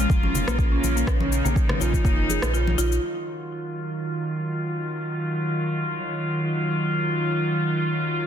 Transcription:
0.00 2.98 C#3 medium
0.00 2.98 A#3 medium
0.00 1.05 F4 medium
0.10 0.44 F1 medium
0.10 kick loud
0.10 high conga medium
0.10 cabasa soft
0.23 0.34 C#4 medium
0.23 high conga medium
0.35 low conga medium
0.35 cabasa medium
0.47 0.80 A#1 medium
0.47 0.58 A#3 medium
0.47 cross-stick medium
0.47 high conga medium
0.47 cabasa soft
0.59 kick loud
0.59 cabasa soft
0.72 0.82 C#4 medium
0.83 1.04 A#1 medium
0.83 high conga medium
0.83 cabasa medium
0.96 1.02 A#3 medium
0.96 cabasa soft
1.07 1.41 A#1 loud
1.07 3.00 D#4 medium
1.07 kick loud
1.07 cross-stick medium
1.07 cabasa soft
1.20 1.31 C#4 medium
1.20 high conga medium
1.32 cabasa medium
1.45 1.54 A#1 medium
1.45 1.55 A#3 loud
1.45 low conga loud
1.45 cabasa soft
1.56 kick loud
1.56 cabasa soft
1.69 1.76 F3 medium
1.69 cross-stick medium
1.69 low conga medium
1.80 2.01 A#1 medium
1.80 1.92 F4 medium
1.80 high conga medium
1.80 cabasa medium
1.94 kick medium
1.94 cabasa soft
2.05 2.39 F1 medium
2.05 2.12 A#3 medium
2.05 kick loud
2.05 cabasa soft
2.29 2.41 G#4 medium
2.29 high conga medium
2.29 cabasa medium
2.42 2.75 A#1 medium
2.42 cross-stick medium
2.42 cabasa soft
2.54 2.66 F4 medium
2.54 cabasa soft
2.67 high conga medium
2.78 2.99 A#1 medium
2.78 2.90 F4 loud
2.78 cabasa medium
2.92 cabasa soft
3.02 8.27 D#3 medium
3.02 8.27 F#3 medium
3.02 8.27 F4 medium

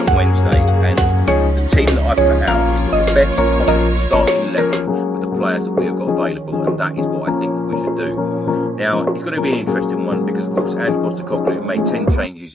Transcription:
0.00 1.24 A#3 medium
0.07 0.46 F#2 loud
0.07 0.49 F#3 loud
0.07 0.49 A#3 medium
0.07 0.49 C#4 medium
0.07 1.27 F#4 medium
0.07 1.26 G#4 medium
0.07 0.49 G#4 loud
0.07 0.26 F#5 loud
0.07 kick loud
0.07 closed hi-hat medium
0.38 closed hi-hat medium
0.52 0.91 F#2 medium
0.52 0.94 F#3 medium
0.52 0.94 A#3 medium
0.52 0.94 C#4 medium
0.52 0.94 G#4 medium
0.52 0.71 F5 medium
0.52 kick medium
0.68 closed hi-hat medium
0.97 1.24 F#2 medium
0.97 1.25 F#3 medium
0.97 1.25 A#3 medium
0.97 1.25 C#4 medium
0.97 1.25 G#4 medium
0.97 1.16 F#5 medium
0.97 kick loud
0.97 snare loud
0.97 closed hi-hat medium
1.27 1.66 C#2 loud
1.27 1.45 F3 loud
1.27 1.45 C#4 medium
1.27 2.46 C#4 medium
1.27 2.46 D#4 medium
1.27 1.45 D#4 medium
1.27 4.84 F4 medium
1.27 1.45 G#4 loud
1.27 1.70 C#5 loud
1.27 closed hi-hat medium
1.57 closed hi-hat soft
1.73 2.11 C#2 loud
1.73 1.90 F3 medium
1.73 1.90 C#4 medium
1.73 1.90 D#4 medium
1.73 1.90 G#4 medium
1.73 kick loud
1.87 snare loud
1.87 closed hi-hat medium
2.17 2.43 C#2 medium
2.17 2.35 F3 medium
2.17 2.35 C#4 medium
2.17 2.35 D#4 medium
2.17 2.35 G#4 medium
2.17 2.27 C#5 medium
2.17 closed hi-hat medium
2.47 2.86 A#1 loud
2.47 3.30 F3 loud
2.47 3.30 A#3 medium
2.47 4.85 A#3 medium
2.47 3.31 C#4 medium
2.47 3.31 A#4 loud
2.47 4.85 C#5 medium
2.47 2.66 F5 loud
2.47 closed hi-hat medium
2.78 closed hi-hat medium
2.92 3.31 G#1 loud
2.92 3.11 D#5 medium
3.07 snare medium
3.07 closed hi-hat medium
3.38 3.64 A#1 medium
3.38 3.65 F3 medium
3.38 3.65 A#3 medium
3.38 3.65 C#4 medium
3.38 3.66 A#4 medium
3.38 3.57 C#5 medium
3.38 closed hi-hat medium
3.68 4.07 A#1 loud
3.68 3.85 F3 loud
3.68 3.85 A#3 medium
3.68 3.85 C#4 medium
3.68 3.85 A#4 loud
3.68 3.77 D#5 medium
3.68 closed hi-hat medium
3.98 closed hi-hat soft
4.13 4.26 G#1 loud
4.13 4.54 F3 medium
4.13 4.54 A#3 medium
4.13 4.54 C#4 medium
4.13 4.54 A#4 medium
4.13 4.22 C#5 medium
4.27 4.37 C#5 medium
4.27 snare loud
4.27 closed hi-hat medium
4.58 4.85 F3 medium
4.58 4.85 A#3 medium
4.58 4.85 C#4 medium
4.58 4.67 A#4 medium
4.58 4.85 A#4 medium
4.58 closed hi-hat medium
4.73 snare medium
4.87 5.29 F#3 medium
4.87 6.07 G#3 medium
4.87 5.29 A#3 medium
4.87 6.06 A#3 medium
4.87 5.29 C#4 medium
4.87 6.06 F#4 medium
4.87 5.29 G#4 medium
5.32 5.74 F#3 medium
5.32 5.74 A#3 medium
5.32 5.74 C#4 medium
5.32 5.74 G#4 medium
5.77 6.05 F#3 medium
5.77 6.05 A#3 medium
5.77 6.05 C#4 medium
5.77 6.05 G#4 medium
5.77 snare loud
6.07 7.27 D#3 medium
6.07 6.24 F3 medium
6.07 9.64 F3 medium
6.07 6.25 C#4 medium
6.07 9.64 C#4 medium
6.07 6.25 D#4 medium
6.07 6.25 G#4 loud
6.52 6.69 F3 medium
6.52 6.70 C#4 medium
6.52 6.70 D#4 medium
6.52 6.70 G#4 medium
6.67 snare loud
6.97 7.14 F3 medium
6.97 7.15 C#4 medium
6.97 7.15 D#4 medium
6.97 7.15 G#4 medium
7.27 10.84 A#2 medium
7.27 7.69 F3 medium
7.27 7.69 A#3 medium
7.27 7.69 C#4 medium
7.27 7.69 A#4 loud
7.72 8.14 F3 medium
7.72 8.14 A#3 medium
7.72 8.14 C#4 medium
7.72 8.14 A#4 medium
7.87 snare medium
8.17 8.45 F3 medium
8.17 8.45 A#3 medium
8.17 8.45 C#4 medium
8.17 8.45 A#4 medium
8.47 8.64 F3 medium
8.47 8.65 A#3 medium
8.47 8.65 C#4 medium
8.47 8.65 A#4 loud
8.92 9.10 F3 medium
8.92 9.10 A#3 medium
8.92 9.10 C#4 medium
8.92 9.10 A#4 medium
9.07 snare loud
9.37 9.55 F3 medium
9.37 9.55 A#3 medium
9.37 9.55 C#4 medium
9.37 9.55 A#4 medium
9.53 snare medium
9.67 10.09 F#3 medium
9.67 10.86 F#3 medium
9.67 10.86 G#3 medium
9.67 10.09 A#3 medium
9.67 10.09 C#4 medium
9.67 10.09 G#4 loud
9.67 riser medium
10.12 10.54 F#3 medium
10.12 10.54 A#3 medium
10.12 10.54 C#4 medium
10.12 10.54 G#4 medium
10.57 10.85 F#3 medium
10.57 10.85 A#3 medium
10.57 10.85 C#4 medium
10.57 10.85 G#4 medium
10.57 snare loud
10.87 12.06 D#3 medium
10.87 11.04 F3 medium
10.87 12.06 F3 medium
10.87 11.05 C#4 medium
10.87 12.06 C#4 medium
10.87 11.05 D#4 medium
10.87 11.05 G#4 loud
11.32 11.50 F3 medium
11.32 11.50 C#4 medium
11.32 11.50 D#4 medium
11.32 11.50 G#4 medium
11.47 snare loud
11.77 11.95 F3 medium
11.77 11.95 C#4 medium
11.77 11.95 D#4 medium
11.77 11.95 G#4 medium
12.07 kick loud
12.07 snare medium

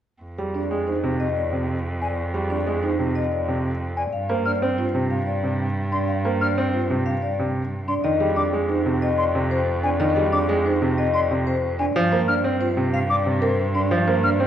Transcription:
0.22 4.03 F2 medium
0.38 0.59 G3 medium
0.38 0.59 G#4 medium
0.54 0.76 D4 medium
0.54 0.76 D5 soft
0.71 0.92 G#3 medium
0.87 1.08 D#4 soft
0.87 1.09 C5 medium
1.04 1.25 C3 medium
1.20 1.41 D#5 medium
1.37 1.57 D5 medium
1.52 1.74 C3 soft
2.01 2.23 D5 medium
2.01 2.07 G#5 medium
2.34 2.55 G3 medium
2.34 2.55 G#4 medium
2.50 2.71 D4 medium
2.50 2.71 D5 medium
2.67 2.88 G#3 medium
2.82 3.04 D#4 medium
2.82 3.04 C5 medium
2.99 3.20 C3 medium
3.15 3.37 D#5 medium
3.32 3.53 D5 medium
3.48 3.69 C3 medium
3.97 4.18 D5 medium
3.97 4.03 G#5 medium
4.13 7.94 G2 medium
4.13 4.34 F5 medium
4.29 4.51 A#3 medium
4.29 4.51 C5 medium
4.46 4.67 D4 medium
4.46 4.67 D5 medium
4.46 4.52 F6 medium
4.62 4.83 C4 medium
4.78 5.00 F4 medium
4.78 4.99 C5 medium
4.94 5.16 C3 medium
5.10 5.32 F5 medium
5.26 5.48 D5 medium
5.43 5.65 C3 medium
5.92 6.14 D4 medium
5.92 6.14 D5 medium
5.92 5.98 C6 medium
6.08 6.30 F5 medium
6.25 6.46 A#3 medium
6.25 6.46 C5 medium
6.41 6.63 D4 medium
6.41 6.63 D5 medium
6.41 6.47 F6 medium
6.58 6.79 C4 medium
6.73 6.95 F4 medium
6.73 6.95 C5 medium
6.90 7.12 C3 medium
7.06 7.28 F5 medium
7.22 7.44 D5 medium
7.39 7.60 C3 medium
7.88 8.09 D4 medium
7.88 8.09 D5 medium
7.88 7.94 C6 medium
8.04 11.85 F2 medium
8.04 8.26 D#3 medium
8.04 8.25 D#5 medium
8.20 8.42 G3 medium
8.20 8.42 G#4 medium
8.36 8.58 D4 medium
8.36 8.58 D5 medium
8.36 8.43 D6 medium
8.53 8.75 G#3 medium
8.69 8.91 D#4 medium
8.69 8.91 C5 medium
8.86 9.07 C3 medium
9.02 9.24 D#5 medium
9.18 9.40 D5 medium
9.18 9.24 C6 medium
9.35 9.56 C3 medium
9.51 9.72 C5 medium
9.84 10.05 D4 medium
9.84 10.05 D5 medium
9.84 9.90 G#5 medium
10.00 10.21 D#3 medium
10.00 10.21 D#5 medium
10.16 10.38 G3 medium
10.16 10.38 G#4 medium
10.32 10.54 D4 medium
10.32 10.54 D5 medium
10.32 10.39 D6 medium
10.49 10.70 G#3 medium
10.65 10.86 D#4 medium
10.65 10.87 C5 medium
10.82 11.03 C3 medium
10.98 11.19 D#5 medium
11.14 11.35 D5 medium
11.14 11.20 C6 medium
11.31 11.52 C3 medium
11.47 11.68 C5 medium
11.79 12.01 D4 medium
11.79 12.01 D5 medium
11.79 11.85 G#5 medium
11.96 14.47 G2 medium
11.96 12.17 F3 medium
11.96 12.17 F5 medium
12.12 12.33 A#3 medium
12.12 12.33 C5 medium
12.28 12.50 D4 medium
12.28 12.50 D5 medium
12.28 12.34 F6 medium
12.44 12.66 C4 medium
12.61 12.82 F4 medium
12.61 12.82 C5 medium
12.77 12.98 C3 medium
12.93 13.00 F5 medium
12.93 13.15 F5 medium
13.10 13.31 D5 medium
13.10 13.16 D6 medium
13.26 13.47 C3 medium
13.42 13.64 A#4 medium
13.42 13.64 C5 medium
13.75 13.96 D4 medium
13.75 13.96 D5 medium
13.75 13.81 C6 medium
13.91 14.13 F3 medium
13.91 14.12 F5 medium
14.07 14.29 A#3 medium
14.07 14.29 C5 medium
14.24 14.45 D4 medium
14.24 14.45 D5 medium
14.24 14.30 F6 medium
14.40 14.47 C4 medium

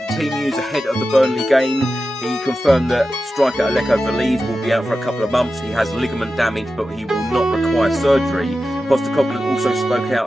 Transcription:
0.00 0.10 E5 medium
0.08 0.43 A2 medium
0.08 0.54 D#5 medium
0.08 0.16 F#5 medium
0.31 0.39 G#5 medium
0.52 0.84 E4 medium
0.52 0.95 C#5 medium
0.52 0.61 A5 loud
0.74 0.82 B5 loud
0.93 1.29 A2 medium
0.93 1.79 A4 medium
0.93 1.09 C#6 loud
1.10 1.16 D#6 medium
1.23 1.29 E6 medium
1.38 1.71 E4 medium
1.38 1.46 F#6 loud
1.59 1.83 E6 loud
1.80 2.15 B2 medium
1.80 2.23 G#4 medium
1.80 2.47 D#6 loud
2.24 2.67 F#4 medium
2.24 2.57 A4 medium
2.45 2.67 C#6 loud
2.68 3.02 E2 medium
2.68 3.53 G#4 medium
2.68 2.76 B5 loud
2.89 2.97 G#5 loud
3.10 3.43 G#4 medium
3.10 3.20 C#6 loud
3.33 3.56 B5 medium
3.54 4.42 C#2 medium
3.54 3.94 A4 medium
3.54 3.99 A4 medium
3.54 3.78 C#6 loud
3.76 3.99 B5 medium
3.97 4.40 A4 medium
3.97 4.41 E5 medium
3.97 4.18 A5 medium
4.18 4.26 E5 medium
4.39 4.87 A2 medium
4.39 4.65 A4 medium
4.39 4.83 C#5 medium
4.39 4.47 F#5 medium
4.62 4.87 G#4 medium
4.62 4.70 E5 medium
4.83 5.30 B2 medium
4.83 5.29 F#4 medium
4.83 5.28 B4 medium
4.83 5.31 D#5 medium
5.29 6.86 E2 medium
5.29 6.86 G#4 medium
5.29 5.70 G#4 medium
5.29 6.64 E5 medium
5.75 5.99 B4 medium
5.98 6.19 A4 medium
6.20 6.45 G#4 medium
6.43 6.64 E4 medium
6.65 6.73 F#4 medium
6.87 6.98 E4 soft
7.00 7.09 A4 soft
7.09 8.81 E2 medium
7.09 7.17 G#4 medium
7.09 7.51 B4 medium
7.09 7.30 G#5 medium
7.31 7.55 F#4 medium
7.31 7.41 F#5 medium
7.54 7.98 E4 medium
7.54 8.40 B4 medium
7.54 7.97 E5 medium
7.97 8.42 C#4 medium
7.97 8.41 C#5 medium
8.41 8.65 B3 medium
8.41 8.87 B4 medium
8.41 8.65 B4 medium
8.63 8.84 C#4 medium
8.63 8.85 C#5 medium
8.85 10.19 A2 medium
8.85 9.32 C#4 medium
8.85 9.31 C#5 medium
8.85 9.30 C#5 medium
9.30 10.19 F#4 medium
9.30 10.19 C#5 medium
9.30 10.19 F#5 medium

